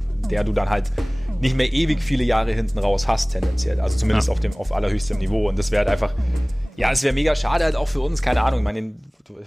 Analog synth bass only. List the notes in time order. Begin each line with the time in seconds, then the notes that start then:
Already playing: E1
0.98 E1
2.20 E1
3.43 B1
4.35 A1
4.65 E1
5.88 E1
6.18 B1
6.49 E1
6.80 D1
7.10 E1
8.33 B1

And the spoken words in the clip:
in der du dann halt nicht mehr ewig viele Jahre hinten raus hast, tendenziell. Also zumindest ja. auf dem, auf allerhöchstem Niveau. Und das wäre halt einfach, ja, es wäre mega schade halt auch für uns, keine Ahnung. Ich meine,